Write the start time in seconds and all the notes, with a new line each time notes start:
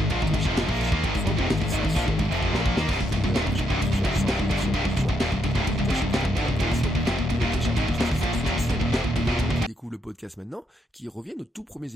Already playing: G#2 G#3 D#4 D#5
0.00 G#2 D#3
0.10 A#1 A#2 F3, kick, ride
0.22 G#1 G#2 D#3, kick
0.34 G#1 G#2 D#3, kick, ride
0.45 F1 F2 C3 F3, kick
0.57 snare, ride
0.69 A#1 A#2 F3 A#3, kick
0.81 ride
0.92 D#2 D#3 A#3, kick
1.04 G#1 G#2 D#3, kick, ride
1.15 G#1 G#2 D#3, kick
1.27 G#1 G#2 D#3, kick, ride
1.39 F1 F2 C3, kick
1.50 G#1 G#2 D#3, snare, ride
1.61 G#1 G#2 D#3, kick
1.73 G#1 G#2 D#3, kick, ride
1.85 G#1 G#2 D#3, kick
1.96 A#1 A#2 F3, kick, ride
2.08 G#1 G#2 D#3, kick
2.19 G#1 G#2 D#3, kick, ride
2.30 F1 F2 C3 F3
2.42 kick
2.53 A#1 A#2 F3 A#3, snare
2.66 kick
2.76 D#2 D#3 A#3, snare
2.88 C1 C2 G2, kick, crash
3.00 C1 C2 G2, kick
3.12 C1 C2 G2, kick, ride
3.24 C1 C2 G2, kick
3.35 D#1 D#2 A#2, snare, ride
3.47 C1 C2 G2, kick
3.58 C1 C2 G2, kick, ride
3.70 C1 C2 G2, kick
3.82 C1 C2 G2, kick, ride
3.93 C1 C2 G2, kick
4.05 F1 F2 C3, kick, ride
4.16 C1 C2 G2, kick
4.28 C1 C2 G2, snare, ride
4.39 C1 C2 G2, kick
4.51 G1 G2 D3, kick, ride
4.62 C1 C2 G2, kick
4.74 C1 C2 G2, kick, ride
4.85 C1 C2 G2, kick
4.97 C1 C2 G2, kick, ride
5.08 C1 C2 G2, kick
5.20 D#1 D#2 A#2, snare, ride
5.32 C1 C2 G2, kick
5.44 C1 C2 G2, kick, ride
5.55 C1 C2 G2, kick
5.67 C1 C2 G2, kick, ride
5.79 C1 C2 G2, kick
5.90 F1 F2 C3, kick, ride
6.02 C1 C2 G2, kick
6.13 C1 C2 G2, snare, ride
6.25 C1 C2 G2, kick
6.37 G1 G2 D3, kick, ride
6.48 C1 C2 G2, kick
6.60 D#1 D#2 A#2, kick, ride
6.71 D#1 D#2 A#2, kick
6.83 D#1 D#2 A#2, kick, ride
6.95 D#1 D#2 A#2, kick
7.06 F1 F2 C3, snare, ride
7.17 D#1 D#2 A#2, kick
7.29 D#1 D#2 A#2, kick, ride
7.41 D#1 D#2 A#2, kick
7.53 D#1 D#2 A#2, kick, ride
7.65 D#1 D#2 A#2, kick
7.77 G#1 G#2 D#3, kick, ride
7.87 D#1 D#2 A#2, kick
7.99 D#1 D#2 A#2, snare, ride
8.11 D#1 D#2 A#2, kick
8.22 A#1 A#2 F3, kick, ride
8.34 D#1 D#2 A#2, kick
8.45 D#1 D#2 A#2, kick, ride
8.58 D#1 D#2 A#2, kick
8.69 D#1 D#2 A#2, kick, ride
8.80 D#1 D#2 A#2, kick
8.92 F1 F2 C3, snare, ride
9.04 D#1 D#2 A#2, kick
9.16 D#1 D#2 A#2, kick, ride
9.27 D#1 D#2 A#2, kick
9.39 D#1 D#2 A#2, kick, ride
9.50 D#1 D#2 A#2, kick
9.62 G#1 G#2 D#3, kick, ride